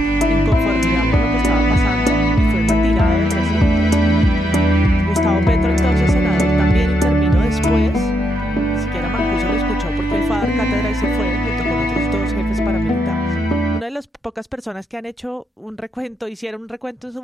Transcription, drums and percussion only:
0.21 closed hi-hat
0.52 kick
0.83 closed hi-hat
1.14 kick
1.45 closed hi-hat
1.76 kick
2.07 closed hi-hat
2.38 kick
2.69 closed hi-hat
2.99 kick
3.31 closed hi-hat
3.61 kick
3.92 closed hi-hat
4.23 kick
4.54 closed hi-hat
4.85 kick
5.16 closed hi-hat
5.47 kick
5.78 closed hi-hat
6.09 kick
6.40 closed hi-hat
6.71 kick
7.02 closed hi-hat
7.32 kick
7.64 closed hi-hat

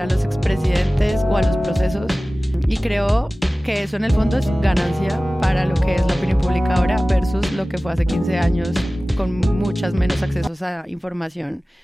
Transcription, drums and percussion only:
0.10 kick, closed hi-hat
0.43 kick, closed hi-hat
0.64 kick, closed hi-hat
0.75 snare, closed hi-hat
0.97 kick
1.09 closed hi-hat
1.43 kick, closed hi-hat
1.65 closed hi-hat
1.76 kick, closed hi-hat
2.09 snare, closed hi-hat
2.43 closed hi-hat
2.64 kick
2.75 closed hi-hat
3.09 kick, closed hi-hat
3.31 closed hi-hat
3.42 snare, closed hi-hat
3.76 snare, closed hi-hat
4.09 kick, closed hi-hat
4.31 closed hi-hat
4.42 closed hi-hat
4.64 kick
4.77 snare, closed hi-hat
5.10 closed hi-hat
5.43 kick, closed hi-hat
5.76 kick, closed hi-hat
5.98 kick, closed hi-hat
6.09 snare, closed hi-hat
6.31 kick
6.43 closed hi-hat
6.76 kick, closed hi-hat
6.98 closed hi-hat
7.09 kick, closed hi-hat
7.43 snare, closed hi-hat
7.77 closed hi-hat
7.98 kick
8.09 closed hi-hat
8.42 kick, closed hi-hat
8.65 closed hi-hat
8.76 snare, closed hi-hat
9.09 kick, snare, closed hi-hat
9.43 kick, closed hi-hat
9.65 closed hi-hat
9.76 closed hi-hat
9.97 kick
10.10 snare, closed hi-hat
10.44 closed hi-hat

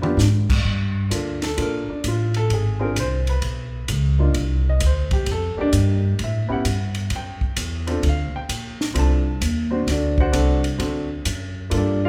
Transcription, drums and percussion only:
0.03 mid tom
0.19 snare, hi-hat pedal
0.50 kick, crash
0.65 kick
1.11 kick, hi-hat pedal, ride
1.42 snare, ride
1.58 kick, ride
2.04 kick, hi-hat pedal, ride
2.34 ride
2.50 kick, ride
2.96 kick, hi-hat pedal, ride
3.27 ride
3.42 kick, ride
3.88 kick, hi-hat pedal, ride
4.34 kick, ride
4.80 kick, hi-hat pedal, ride
5.11 kick, ride
5.26 kick, ride
5.73 kick, hi-hat pedal, ride
6.19 kick, ride
6.65 kick, hi-hat pedal, ride
6.95 ride
7.10 kick, ride
7.41 kick
7.57 kick, hi-hat pedal, ride
7.87 ride
8.03 kick, ride
8.49 kick, hi-hat pedal, ride
8.81 snare
8.95 kick, ride
9.41 kick, hi-hat pedal, ride
9.87 kick, snare, ride
10.18 kick
10.33 kick, hi-hat pedal, ride
10.64 ride
10.80 kick, ride
11.25 kick, hi-hat pedal, ride
11.71 kick, ride

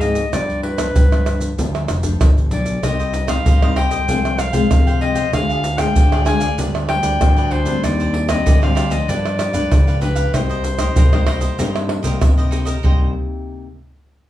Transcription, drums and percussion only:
0.01 pandeiro, maracas, surdo
0.15 pandeiro, maracas, surdo
0.33 pandeiro, tamborim, maracas, surdo
0.49 pandeiro, maracas, surdo
0.63 pandeiro
0.78 pandeiro, tamborim, maracas, surdo
0.96 pandeiro, maracas, surdo
1.12 pandeiro, tamborim, maracas
1.26 pandeiro, tamborim, maracas
1.41 pandeiro, maracas
1.59 pandeiro, maracas, surdo
1.75 pandeiro, tamborim, maracas
1.88 pandeiro, tamborim, maracas
2.03 pandeiro, maracas, surdo
2.21 pandeiro, tamborim, maracas, surdo
2.38 pandeiro, maracas
2.51 pandeiro, maracas, surdo
2.66 pandeiro, maracas, surdo
2.83 pandeiro, tamborim, maracas, surdo
3.00 pandeiro, maracas, surdo
3.14 pandeiro, maracas
3.28 pandeiro, tamborim, maracas, surdo
3.46 pandeiro, maracas, surdo
3.62 pandeiro, tamborim, maracas
3.76 pandeiro, tamborim
3.91 pandeiro, maracas
4.09 pandeiro, maracas, surdo
4.25 pandeiro, tamborim, maracas
4.39 pandeiro, tamborim, maracas
4.53 pandeiro, maracas, surdo
4.71 pandeiro, tamborim, maracas, surdo
4.88 pandeiro, maracas
5.01 pandeiro, surdo
5.16 pandeiro, maracas, surdo
5.33 pandeiro, tamborim, maracas, surdo
5.50 pandeiro, maracas, surdo
5.64 pandeiro, maracas
5.78 pandeiro, tamborim, maracas, surdo
5.96 pandeiro, maracas, surdo
6.12 pandeiro, tamborim, maracas
6.26 pandeiro, tamborim, maracas
6.41 pandeiro, maracas
6.58 pandeiro, maracas, surdo
6.75 pandeiro, tamborim, maracas
6.89 pandeiro, tamborim
7.03 pandeiro, maracas, surdo
7.21 pandeiro, tamborim, maracas, surdo
7.37 pandeiro, maracas
7.51 pandeiro, surdo
7.66 pandeiro, maracas, surdo
7.84 pandeiro, tamborim, maracas, surdo
8.00 pandeiro, maracas, surdo
8.14 pandeiro
8.29 pandeiro, tamborim, maracas, surdo
8.47 pandeiro, maracas, surdo
8.63 pandeiro, tamborim, maracas
8.77 pandeiro, tamborim, maracas
8.91 pandeiro, maracas
9.09 pandeiro, maracas, surdo
9.26 pandeiro, tamborim, maracas
9.39 pandeiro, tamborim, maracas
9.54 pandeiro, maracas, surdo
9.72 pandeiro, tamborim, maracas, surdo
9.88 pandeiro, maracas
10.02 pandeiro, maracas, surdo
10.16 pandeiro, maracas, surdo
10.34 pandeiro, tamborim, maracas, surdo
10.50 pandeiro, maracas, surdo
10.64 pandeiro, maracas
10.79 pandeiro, tamborim, maracas, surdo
10.96 pandeiro, maracas, surdo
11.13 pandeiro, tamborim, maracas
11.27 pandeiro, tamborim
11.41 pandeiro, maracas
11.59 pandeiro, maracas, surdo
11.76 pandeiro, tamborim, maracas
11.89 pandeiro, tamborim
12.04 pandeiro, maracas, surdo
12.21 pandeiro, tamborim, maracas, surdo
12.38 pandeiro, maracas
12.52 pandeiro, maracas
12.66 pandeiro, maracas, surdo
12.84 surdo

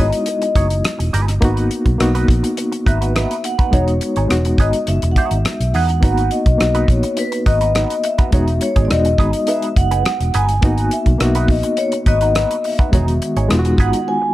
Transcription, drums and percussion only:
0.12 closed hi-hat
0.26 closed hi-hat
0.42 closed hi-hat
0.56 kick, closed hi-hat
0.70 closed hi-hat
0.85 cross-stick, closed hi-hat
1.00 closed hi-hat
1.14 closed hi-hat
1.28 cross-stick, closed hi-hat
1.42 kick, closed hi-hat
1.57 closed hi-hat
1.71 closed hi-hat
1.86 kick, closed hi-hat
2.00 cross-stick, closed hi-hat
2.15 closed hi-hat
2.28 kick, closed hi-hat
2.44 closed hi-hat
2.57 closed hi-hat
2.72 closed hi-hat
2.86 kick, closed hi-hat
3.02 closed hi-hat
3.16 cross-stick, closed hi-hat
3.31 closed hi-hat
3.44 closed hi-hat
3.59 kick, closed hi-hat
3.73 kick, closed hi-hat
3.88 closed hi-hat
4.01 closed hi-hat
4.16 closed hi-hat
4.30 cross-stick, closed hi-hat
4.45 closed hi-hat
4.58 kick, closed hi-hat
4.73 closed hi-hat
4.87 closed hi-hat
5.02 closed hi-hat
5.16 kick, closed hi-hat
5.31 closed hi-hat
5.45 cross-stick, closed hi-hat
5.61 closed hi-hat
5.74 open hi-hat
5.89 closed hi-hat
6.03 kick, closed hi-hat
6.18 closed hi-hat
6.31 closed hi-hat
6.46 kick, closed hi-hat
6.60 cross-stick, closed hi-hat
6.75 closed hi-hat
6.88 kick, closed hi-hat
7.03 closed hi-hat
7.17 closed hi-hat
7.32 closed hi-hat
7.46 kick, closed hi-hat
7.61 closed hi-hat
7.75 cross-stick, closed hi-hat
7.90 closed hi-hat
8.04 closed hi-hat
8.18 kick, cross-stick, closed hi-hat
8.32 kick, closed hi-hat
8.48 closed hi-hat
8.61 closed hi-hat
8.76 kick, closed hi-hat
8.91 cross-stick, closed hi-hat
9.05 closed hi-hat
9.18 kick, cross-stick, closed hi-hat
9.33 closed hi-hat
9.47 closed hi-hat
9.62 closed hi-hat
9.76 kick, closed hi-hat
9.91 closed hi-hat
10.05 cross-stick, closed hi-hat
10.21 closed hi-hat
10.34 closed hi-hat
10.49 closed hi-hat
10.62 kick, closed hi-hat
10.78 closed hi-hat
10.91 closed hi-hat
11.06 kick, closed hi-hat
11.20 cross-stick, closed hi-hat
11.35 closed hi-hat
11.48 kick, open hi-hat
11.63 closed hi-hat
11.77 closed hi-hat
11.92 closed hi-hat
12.06 kick, closed hi-hat
12.21 closed hi-hat
12.35 cross-stick, closed hi-hat
12.51 closed hi-hat
12.64 open hi-hat
12.79 kick, closed hi-hat
12.93 kick, closed hi-hat
13.08 closed hi-hat
13.22 closed hi-hat
13.37 closed hi-hat
13.50 cross-stick, closed hi-hat
13.65 closed hi-hat
13.78 kick, closed hi-hat
13.93 closed hi-hat

